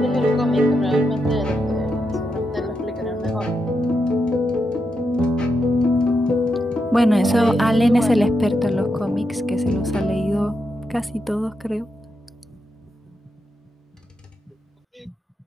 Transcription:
Already playing: felt piano G2 B3 C#4, ambient pad D3 A3 B4
0.21 felt piano B3, cello B3, viola A4
0.55 cello B3, felt piano D4, viola A4
0.90 felt piano D3, cello B3, viola A4
1.25 felt piano D2
1.48 felt piano A2
1.70 felt piano A3
1.92 felt piano E4
2.14 felt piano F#4
2.36 felt piano A4
2.57 felt piano F#4
2.79 felt piano E4
3.02 felt piano A3
3.24 felt piano A2
3.46 felt piano E3
3.67 felt piano B3
3.89 felt piano E4
4.10 felt piano A4
4.32 felt piano B4
4.54 felt piano A4
4.75 felt piano E4
4.97 felt piano B3
5.19 felt piano E2
5.40 felt piano B2
5.62 felt piano B3
5.84 felt piano E4
6.06 felt piano G4
6.29 felt piano B4
6.53 felt piano G4
6.76 felt piano E4
6.99 felt piano B3
7.23 felt piano G2
7.47 felt piano D3
7.72 felt piano B3
7.98 felt piano D4
8.24 felt piano A4
8.51 felt piano B4
8.79 felt piano A4
9.07 felt piano D4
9.36 felt piano B3
9.66 felt piano D2
9.73 felt piano D3
9.80 felt piano A3
9.87 felt piano E4
9.94 felt piano F#4
10.01 felt piano E5

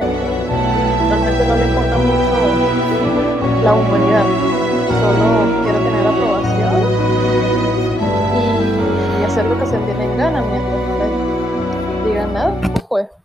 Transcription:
Already playing: double bass section B1, grand piano F#2 D4 A4 B4, cello section F#3, viola section B3 D4, violin section F#4 D5 F#5, cor anglais F#5
0.03 grand piano A4
0.15 violin section E5
0.27 grand piano B4
0.49 double bass section B1, grand piano B1, cello section A3, viola section B3 E4, violin section G4 E5 F#5, cor anglais A5
0.76 grand piano B4
0.87 violin section E5
1.00 grand piano E4
1.21 cello section G3, viola section B3 E4, violin section G4 E5, cor anglais G5
1.25 grand piano B4
1.49 grand piano A4
1.72 grand piano B4
1.92 grand piano B2, cello section B3, viola section B3 E4, violin section G4 E5 G5, cor anglais B4
2.19 grand piano B4
2.43 grand piano E4
2.66 grand piano B4, violin section E5
2.91 grand piano A4
3.01 cello section D4, violin section B4, cor anglais D5
3.16 grand piano B4
3.39 double bass section A#1, grand piano A#1, viola section F#3 C#4, cello section C#4, violin section F#4 C#5 E5, cor anglais C#5
3.66 grand piano F#4
3.76 violin section D5
3.91 grand piano E4
4.15 grand piano F#4, violin section E5
4.40 grand piano E4
4.52 cello section B3, cor anglais B4
4.66 grand piano F#4
4.88 grand piano A#1, viola section F#3 C#4, cello section A#3, violin section F#4 E5 F#5, cor anglais A#4
5.16 grand piano E4
5.26 violin section D5
5.41 grand piano F#3
5.63 viola section F#3 C#4, cello section C#4, violin section F#4 E5, grand piano F#4, cor anglais C#5
5.92 grand piano E4
5.99 violin section F#5
6.17 grand piano F#4
6.41 double bass section A1, grand piano A1, viola section F#3 F#4, cello section F#3, violin section B4 D#5, cor anglais F#5
6.71 grand piano F#4
6.83 cello section B3, cor anglais B4
6.98 grand piano D#4
7.24 grand piano F#4
7.51 grand piano E4
7.77 grand piano F#4
7.99 double bass section G1, grand piano G2, cello section A3, viola section B3 E4, violin section B4 E5, cor anglais A5
8.28 grand piano B3
8.53 grand piano E4
8.60 cello section G3, cor anglais G5
8.78 double bass section F#1, grand piano F#2, cello section A#3, viola section C#4 E4, violin section F#4 D5 F#5, cor anglais A#4
9.08 grand piano C#4
9.23 violin section C#5
9.38 grand piano E4 F#4
9.60 cor anglais C#5
9.70 grand piano B1, double bass section B1, viola section B3 D4, cello section B3, violin section F#4 D5 F#5, cor anglais B4
10.04 grand piano F#4
10.34 grand piano D4
10.67 viola section B3, grand piano F#4
10.98 grand piano E4
11.15 viola section E4
11.28 grand piano F#4
11.58 grand piano F#2
11.88 grand piano F#4
12.17 grand piano D4
12.47 viola section D4, grand piano F#4

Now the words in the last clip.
y realmente no le importa mucho la humanidad. Solo quiero tener aprobación y hacer lo que se viene en gana mientras no le digan nada, pues